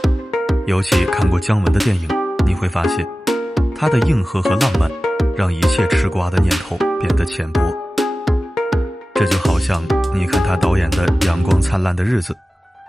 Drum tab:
CC |----------------|----------------|----------------|----------------|
HH |----------------|----------------|----------------|----------------|
SD |------o----ro---|------o----r---o|------o----ro---|------o----r---o|
BD |o--o--o-o--o----|o-------o--o----|o--o--o-o--o----|o--o----o--o----|

CC |x---------------|
HH |x-x-x-x-x-x-x-x-|
SD |------o---oro---|
BD |o--o----o--o--o-|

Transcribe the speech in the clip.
尤其看过姜文的电影，你会发现，他的硬核和浪漫，让一切吃瓜的念头变得浅薄。这就好像你看他导演的《阳光灿烂的日子》，